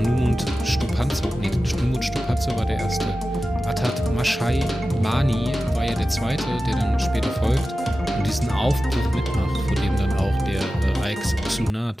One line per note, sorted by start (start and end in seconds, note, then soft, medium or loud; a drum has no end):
0.00 0.44 F1 medium
0.00 1.74 G#3 medium
0.00 1.73 D#4 medium
0.00 1.74 G#4 medium
0.00 11.03 A#4 medium
0.04 0.14 A#3 medium
0.04 1.27 G5 medium
0.04 closed hi-hat loud
0.18 kick loud
0.18 closed hi-hat soft
0.26 0.32 G#3 medium
0.26 closed hi-hat soft
0.33 closed hi-hat soft
0.39 0.42 F3 loud
0.39 closed hi-hat soft
0.39 closed hi-hat medium
0.41 closed hi-hat soft
0.43 snare loud
0.43 closed hi-hat soft
0.47 kick loud
0.47 closed hi-hat soft
0.50 closed hi-hat soft
0.53 closed hi-hat soft
0.57 closed hi-hat soft
0.60 0.66 A#3 medium
0.60 closed hi-hat loud
0.68 0.85 F1 medium
0.68 kick loud
0.68 closed hi-hat soft
0.81 0.85 G#3 medium
0.81 open hi-hat medium
0.81 struck metal medium
0.89 0.95 F3 loud
0.89 kick loud
0.89 closed hi-hat loud
0.89 claves medium
1.02 open hi-hat medium
1.10 1.49 F1 medium
1.10 1.16 D#4 medium
1.10 kick loud
1.10 snare loud
1.10 closed hi-hat medium
1.10 struck metal medium
1.23 1.29 F4 loud
1.23 closed hi-hat soft
1.23 struck metal medium
1.31 1.41 F3 medium
1.31 closed hi-hat loud
1.44 1.54 G3 medium
1.44 snare medium
1.44 claves medium
1.48 closed hi-hat soft
1.52 1.70 F1 loud
1.52 1.65 F3 medium
1.52 kick loud
1.52 closed hi-hat medium
1.52 mid tom medium
1.65 kick loud
1.65 snare soft
1.65 open hi-hat soft
1.71 2.34 G1 loud
1.71 1.79 F3 loud
1.71 6.59 F3 medium
1.71 kick medium
1.71 snare soft
1.71 closed hi-hat medium
1.71 open hi-hat soft
1.78 snare medium
1.78 open hi-hat medium
1.94 2.05 A#3 medium
1.94 6.59 A4 medium
1.94 2.60 F5 medium
1.94 closed hi-hat medium
2.02 7.84 C4 medium
2.08 closed hi-hat medium
2.16 2.22 A3 medium
2.16 snare loud
2.16 closed hi-hat medium
2.29 2.33 F3 loud
2.29 kick loud
2.37 2.54 G1 medium
2.37 closed hi-hat medium
2.50 2.56 A#3 medium
2.50 closed hi-hat medium
2.50 struck metal medium
2.58 3.82 G1 medium
2.58 3.42 G5 loud
2.58 kick loud
2.58 closed hi-hat medium
2.71 2.75 A3 medium
2.79 2.85 F3 loud
2.79 open hi-hat medium
2.79 claves medium
2.92 claves medium
3.00 3.10 A#3 medium
3.00 snare loud
3.00 closed hi-hat medium
3.21 3.27 A3 medium
3.21 closed hi-hat medium
3.34 3.38 F3 loud
3.34 closed hi-hat medium
3.42 3.78 F5 medium
3.42 kick medium
3.42 closed hi-hat medium
3.56 3.62 A#3 medium
3.64 closed hi-hat medium
3.77 3.80 A3 medium
3.77 4.07 D#5 medium
3.77 closed hi-hat medium
3.85 3.91 F3 loud
3.85 snare loud
3.85 closed hi-hat medium
3.89 closed hi-hat medium
3.92 closed hi-hat medium
3.98 kick loud
3.98 closed hi-hat soft
4.03 4.28 D5 medium
4.03 closed hi-hat soft
4.06 4.23 G1 medium
4.06 4.16 A#3 medium
4.06 closed hi-hat medium
4.19 open hi-hat medium
4.27 4.33 A3 medium
4.27 4.90 F5 loud
4.27 closed hi-hat medium
4.40 4.44 F3 loud
4.40 open hi-hat medium
4.45 4.88 G1 medium
4.45 kick loud
4.45 closed hi-hat soft
4.45 open hi-hat soft
4.52 closed hi-hat soft
4.55 closed hi-hat medium
4.61 4.67 A#3 medium
4.61 closed hi-hat medium
4.61 struck metal medium
4.61 claves medium
4.67 snare loud
4.67 closed hi-hat medium
4.69 closed hi-hat medium
4.82 4.86 A3 medium
4.82 claves medium
4.90 5.08 G2 medium
4.90 4.96 F3 loud
4.90 kick medium
4.90 closed hi-hat medium
4.94 kick medium
4.97 kick medium
5.00 kick soft
5.00 open hi-hat medium
5.00 claves soft
5.11 5.72 G1 medium
5.11 5.22 A#3 medium
5.11 5.47 D5 loud
5.11 kick medium
5.11 closed hi-hat medium
5.33 5.39 A3 medium
5.33 closed hi-hat medium
5.46 5.49 F3 loud
5.46 5.76 D#5 loud
5.46 closed hi-hat medium
5.54 snare loud
5.54 closed hi-hat medium
5.61 closed hi-hat medium
5.67 5.73 A#3 medium
5.67 kick loud
5.67 closed hi-hat medium
5.75 5.92 G1 medium
5.75 5.97 F5 medium
5.75 closed hi-hat medium
5.88 5.92 A3 medium
5.88 closed hi-hat soft
5.88 struck metal medium
5.92 6.38 G5 loud
5.92 closed hi-hat soft
5.96 6.61 G1 medium
5.96 6.02 F3 loud
5.96 kick loud
5.96 closed hi-hat medium
6.03 closed hi-hat soft
6.17 6.27 A#3 medium
6.17 open hi-hat medium
6.17 claves medium
6.30 closed hi-hat medium
6.30 claves medium
6.38 6.44 A3 medium
6.38 6.74 A5 loud
6.38 snare loud
6.51 6.55 F3 loud
6.59 7.20 C2 medium
6.59 11.03 D#3 medium
6.59 closed hi-hat medium
6.72 6.79 C4 medium
6.72 6.82 G5 loud
6.72 closed hi-hat medium
6.79 11.70 F4 medium
6.79 7.16 F5 loud
6.79 kick medium
6.79 closed hi-hat medium
6.86 11.03 D3 medium
6.94 6.97 A#3 medium
7.02 7.08 F3 loud
7.02 closed hi-hat medium
7.14 7.45 D#5 loud
7.14 closed hi-hat medium
7.23 7.33 C4 medium
7.23 snare loud
7.23 closed hi-hat medium
7.36 kick loud
7.44 7.61 C2 medium
7.44 7.50 A#3 medium
7.44 7.64 G5 loud
7.44 closed hi-hat soft
7.47 closed hi-hat soft
7.50 closed hi-hat soft
7.54 closed hi-hat medium
7.57 7.61 F3 loud
7.57 closed hi-hat medium
7.57 open hi-hat medium
7.57 struck metal medium
7.59 closed hi-hat medium
7.61 closed hi-hat medium
7.63 8.24 F5 loud
7.63 closed hi-hat medium
7.65 closed hi-hat medium
7.78 7.84 C4 medium
7.78 open hi-hat medium
7.86 8.37 G1 medium
7.86 7.92 A#3 medium
7.86 kick loud
7.86 closed hi-hat medium
7.86 struck metal medium
7.93 closed hi-hat medium
7.99 8.05 F3 medium
7.99 claves soft
8.05 8.20 G3 medium
8.05 snare loud
8.05 closed hi-hat medium
8.05 claves soft
8.12 claves soft
8.20 8.27 D4 medium
8.20 claves medium
8.28 8.34 D#4 loud
8.28 kick medium
8.28 closed hi-hat medium
8.35 closed hi-hat medium
8.41 closed hi-hat medium
8.41 open hi-hat medium
8.41 claves soft
8.45 8.85 A5 loud
8.45 closed hi-hat soft
8.45 claves soft
8.49 9.10 C2 medium
8.49 8.56 A#3 medium
8.49 kick medium
8.49 closed hi-hat medium
8.49 claves soft
8.54 claves soft
8.57 claves soft
8.63 8.66 F3 loud
8.71 closed hi-hat medium
8.84 8.90 C4 medium
8.84 9.12 A#5 loud
8.84 closed hi-hat soft
8.92 snare loud
8.92 closed hi-hat medium
9.05 9.09 A#3 medium
9.05 kick loud
9.13 9.30 C2 medium
9.13 9.19 F3 loud
9.13 9.64 C6 loud
9.13 closed hi-hat medium
9.26 closed hi-hat medium
9.26 struck metal medium
9.34 10.58 C2 medium
9.34 9.44 C4 medium
9.34 kick loud
9.34 closed hi-hat medium
9.55 9.61 A#3 medium
9.55 open hi-hat medium
9.55 claves medium
9.68 9.72 F3 loud
9.68 9.78 A#5 loud
9.68 closed hi-hat medium
9.68 claves medium
9.76 10.18 G5 loud
9.76 snare loud
9.76 closed hi-hat medium
9.89 9.96 C4 medium
9.97 closed hi-hat medium
10.11 10.14 A#3 medium
10.11 closed hi-hat soft
10.18 10.25 F3 loud
10.18 10.62 G5 loud
10.18 kick medium
10.18 closed hi-hat medium
10.40 10.50 C4 medium
10.40 closed hi-hat medium
10.53 closed hi-hat soft
10.55 closed hi-hat soft
10.57 closed hi-hat soft
10.59 10.67 A#3 medium
10.59 10.81 A#5 loud
10.59 snare loud
10.59 closed hi-hat soft
10.61 closed hi-hat medium
10.74 10.78 F3 loud
10.74 kick loud
10.82 10.99 C2 medium
10.82 11.62 A#5 loud
10.82 closed hi-hat medium
10.95 11.01 C4 medium
10.95 open hi-hat medium
10.95 struck metal medium
11.03 11.70 G#3 medium
11.03 closed hi-hat medium
11.16 11.20 G#3 medium
11.16 11.70 D#4 medium
11.16 open hi-hat medium
11.24 11.64 F1 medium
11.24 11.30 F3 loud
11.24 kick loud
11.37 closed hi-hat medium
11.37 struck metal soft
11.37 struck metal medium
11.37 claves medium
11.37 claves soft
11.43 11.70 G4 medium
11.43 snare loud
11.43 closed hi-hat medium
11.43 struck metal medium
11.43 claves soft
11.45 11.55 A#3 medium
11.45 claves soft
11.50 claves soft
11.52 claves soft
11.58 claves medium
11.66 11.70 F2 loud
11.66 11.70 G#3 medium
11.66 kick medium
11.66 closed hi-hat medium